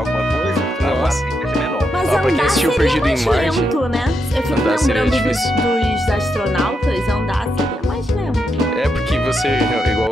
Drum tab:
CC |----------------|----------------|x---------------|----------------|
HH |x-x-x-x-x-x-x-x-|x-x-x-x-x-x-----|--xxx-x-x-x-x-x-|x-xxx-xxx-x-x-o-|
SD |--o-o--o----o---|--o-o--o-------o|--o-o-------o---|--o-o--o----o---|
BD |--o---o-o-----o-|------o-o-o-----|o-o---o-o-----o-|o-----o-o-o---o-|

CC |----------------|
HH |x-xxx-xxx-x-x-x-|
SD |--o-o--o----o---|
BD |o-o---o-o-----o-|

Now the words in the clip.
alguma coisa, o Nossa. atrito vai ser menor. Mas Ó, pra quem andar assistiu seria Perdido em mais Marte, lento, né? Eu fico andar seria lembrando dos, difícil. dos astronautas, andar seria mais lento. É porque você, igual